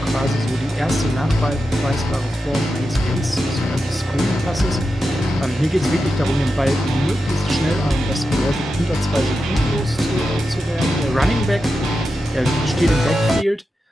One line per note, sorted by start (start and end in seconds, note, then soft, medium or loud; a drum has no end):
0.07 0.26 A1 medium
0.07 snare loud
0.07 ride medium
0.26 0.47 A1 medium
0.26 0.43 A2 medium
0.26 0.43 E3 medium
0.26 0.44 A3 medium
0.26 ride medium
0.48 0.68 A1 medium
0.48 ride medium
0.69 0.88 A1 medium
0.69 ride medium
0.88 1.09 G1 medium
0.88 1.05 A2 medium
0.88 1.05 E3 medium
0.88 1.06 A3 loud
0.88 snare loud
0.88 ride medium
1.10 1.29 A1 medium
1.10 ride medium
1.29 1.50 A1 medium
1.29 1.46 A2 medium
1.29 1.47 E3 loud
1.29 1.47 A3 loud
1.29 kick loud
1.29 ride medium
1.52 1.71 E1 medium
1.52 ride medium
1.72 1.91 A1 medium
1.72 snare loud
1.72 ride medium
1.92 2.12 E1 medium
1.92 2.08 A2 medium
1.92 2.09 E3 medium
1.92 2.09 A3 medium
1.92 ride medium
2.12 2.32 A1 medium
2.12 ride medium
2.32 2.52 A1 medium
2.32 ride medium
2.53 2.73 A1 medium
2.53 2.70 A2 medium
2.53 2.70 E3 loud
2.53 2.71 A3 medium
2.53 snare loud
2.53 ride medium
2.75 2.94 A1 medium
2.75 ride medium
2.95 3.15 B0 medium
2.95 3.12 B1 medium
2.95 3.12 F#2 loud
2.95 3.12 B2 loud
2.95 kick medium
2.95 ride medium
3.16 3.35 B0 medium
3.16 ride medium
3.37 3.55 B0 medium
3.37 snare loud
3.37 ride medium
3.56 3.76 B0 medium
3.56 3.74 B1 medium
3.56 3.74 F#2 medium
3.56 3.74 B2 loud
3.56 ride medium
3.77 3.97 B0 medium
3.77 ride loud
3.98 4.18 B0 medium
3.98 ride medium
4.18 4.38 A1 medium
4.18 4.35 B1 medium
4.18 4.35 F#2 medium
4.18 4.36 B2 loud
4.18 snare loud
4.18 ride medium
4.39 4.59 B0 medium
4.39 ride medium
4.59 4.79 B0 medium
4.59 4.76 B1 medium
4.59 4.77 F#2 medium
4.59 4.77 B2 loud
4.59 kick loud
4.59 ride medium
4.81 5.00 F#1 medium
4.81 ride medium
5.01 5.21 B0 medium
5.01 snare loud
5.01 ride medium
5.21 5.41 F#1 medium
5.21 5.38 B1 medium
5.21 5.39 F#2 medium
5.21 5.39 B2 medium
5.21 ride medium
5.42 5.62 B0 medium
5.42 ride medium
5.62 5.82 B0 medium
5.62 ride medium
5.75 snare soft
5.82 6.03 B0 medium
5.82 6.00 B1 medium
5.82 6.00 F#2 loud
5.82 6.00 B2 loud
5.82 snare loud
5.82 ride medium
6.03 6.24 G1 medium
6.03 6.21 G2 medium
6.03 6.21 D3 medium
6.03 6.21 G3 medium
6.03 ride medium
6.25 6.45 G1 medium
6.25 6.42 G2 medium
6.25 6.42 D3 medium
6.25 6.42 G3 medium
6.25 ride medium
6.45 6.65 G1 medium
6.45 ride medium
6.66 6.86 G1 medium
6.66 6.83 G2 medium
6.66 6.83 D3 medium
6.66 6.83 G3 medium
6.66 snare loud
6.66 ride medium
6.86 7.06 G1 medium
6.86 7.04 G2 medium
6.86 7.04 D3 medium
6.86 7.05 G3 medium
6.86 ride medium
7.08 7.27 G1 medium
7.08 ride medium
7.28 7.48 G1 medium
7.28 7.45 G2 medium
7.28 7.45 D3 medium
7.28 7.46 G3 medium
7.28 ride medium
7.49 7.69 E1 medium
7.49 7.66 G2 medium
7.49 7.66 D3 loud
7.49 7.66 G3 loud
7.49 snare loud
7.49 ride medium
7.69 7.89 G1 medium
7.69 7.86 G2 medium
7.69 7.86 D3 loud
7.69 7.87 G3 loud
7.69 ride medium
7.91 8.10 G1 medium
7.91 8.07 G2 medium
7.91 8.07 D3 medium
7.91 8.08 G3 loud
7.91 kick medium
7.91 ride medium
8.10 8.30 D2 medium
8.10 ride medium
8.31 8.51 G1 medium
8.31 8.48 G2 medium
8.31 8.49 D3 medium
8.31 8.49 G3 loud
8.31 snare loud
8.31 ride medium
8.52 8.72 D2 medium
8.52 8.69 G2 medium
8.52 8.69 D3 medium
8.52 8.70 G3 medium
8.52 ride medium
8.73 8.93 G1 medium
8.73 ride medium
8.93 9.14 G1 medium
8.93 9.10 G2 medium
8.93 9.10 D3 loud
8.93 9.11 G3 medium
8.93 ride medium
9.13 9.34 G1 medium
9.13 9.31 G2 loud
9.13 9.31 D3 medium
9.13 9.31 G3 medium
9.13 snare loud
9.13 ride medium
9.36 9.55 E1 medium
9.36 ride medium
9.55 9.76 D1 medium
9.55 9.72 D2 medium
9.55 9.72 A2 loud
9.55 9.72 D3 loud
9.55 kick loud
9.55 ride medium
9.77 9.97 D1 medium
9.77 ride medium
9.98 10.18 D1 medium
9.98 snare loud
9.98 ride medium
10.17 10.39 D1 medium
10.17 10.34 D2 medium
10.17 10.34 A2 medium
10.17 10.35 D3 medium
10.17 ride medium
10.39 10.59 D1 medium
10.39 ride medium
10.60 10.79 D1 medium
10.60 ride medium
10.80 11.00 B0 medium
10.80 10.97 D2 medium
10.80 10.97 A2 loud
10.80 10.97 D3 loud
10.80 snare loud
10.80 ride medium
11.02 11.21 D1 medium
11.02 ride medium
11.22 11.41 D1 medium
11.22 11.38 D2 medium
11.22 11.39 A2 medium
11.22 11.39 D3 loud
11.22 kick loud
11.22 ride medium
11.43 11.62 A1 medium
11.43 ride medium
11.63 11.83 D1 medium
11.63 snare loud
11.63 ride medium
11.83 12.03 A1 medium
11.83 12.00 D2 medium
11.83 12.01 A2 medium
11.83 12.01 D3 medium
11.83 ride medium
12.04 12.24 D1 medium
12.04 ride medium
12.25 12.44 D1 medium
12.25 ride medium
12.45 12.65 D1 medium
12.45 12.62 D2 medium
12.45 12.63 A2 loud
12.45 12.63 D3 loud
12.45 snare loud
12.45 ride medium
12.66 12.86 B0 medium
12.66 snare medium
12.77 snare medium
12.86 13.07 A1 medium
12.86 13.43 A2 medium
12.86 13.43 E3 loud
12.86 13.43 A3 loud
12.86 13.43 C#4 loud
12.86 13.43 E4 loud
12.86 13.43 A4 loud
12.86 13.08 B4 medium
12.86 kick loud
12.86 crash loud
13.08 13.27 A1 medium
13.08 13.27 C#5 loud
13.08 open hi-hat medium
13.29 13.43 E1 medium
13.29 13.43 E5 loud
13.29 snare loud
13.29 open hi-hat medium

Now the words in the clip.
quasi so die erste nachweisbare Form eines Base, also. Ähm, hier geht es wirklich darum, den Ball möglichst schnell, und das bedeutet unter zwei Sekunden loszuwerden. zu werden. Der Running Back, der steht im Backfield,